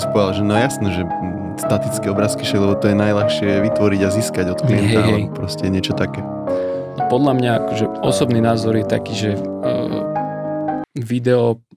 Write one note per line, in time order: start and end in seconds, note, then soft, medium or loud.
0.01 1.60 C#2 medium
0.01 0.57 E5 medium
0.30 1.34 G#2 medium
0.55 1.62 C#3 soft
0.55 1.09 G#5 loud
0.85 1.63 E3 soft
1.10 1.66 G#5 medium
1.63 3.18 C#2 medium
1.63 2.18 E5 loud
1.92 2.93 A2 medium
2.16 3.18 C#3 soft
2.16 2.65 D#5 medium
2.44 3.19 C#4 medium
2.68 3.22 C#5 medium
3.21 4.74 D#2 medium
3.21 3.48 D#5 loud
3.46 4.48 A#2 medium
3.46 3.73 C#5 medium
3.72 4.74 D#3 medium
3.72 5.85 D#5 medium
3.99 4.76 G3 medium
4.77 5.86 G#2 medium
5.05 5.87 D#3 medium
5.32 5.88 G#3 medium
5.60 5.89 C4 soft
5.91 6.45 C#2 medium
6.19 6.46 G#2 soft
6.46 8.02 F#2 medium
6.46 7.02 C#5 medium
6.73 7.77 C#3 soft
7.00 7.52 A3 soft
7.00 7.55 F#5 medium
7.28 8.04 C#4 soft
7.53 8.05 A3 medium
7.53 8.08 E5 medium
7.80 8.06 E4 soft
8.07 9.61 G2 medium
8.07 9.35 D5 medium
8.34 9.36 D3 soft
8.60 9.11 G3 soft
8.86 9.62 B3 soft
9.13 9.63 G3 medium
9.37 9.63 D4 soft
9.63 10.84 G#2 medium
9.63 10.13 D#5 medium
9.91 10.84 D#3 medium
10.15 10.70 C4 medium
10.15 10.71 G#5 medium
10.45 10.84 D#4 soft
10.68 10.84 C4 medium
10.68 10.84 G5 medium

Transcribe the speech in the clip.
si povedal, že no jasné, že mm, statické obrázky, lebo to je najľahšie vytvoriť a získať od klienta, hey, alebo proste niečo také. Podľa mňa akože osobný názor je taký, že uh, video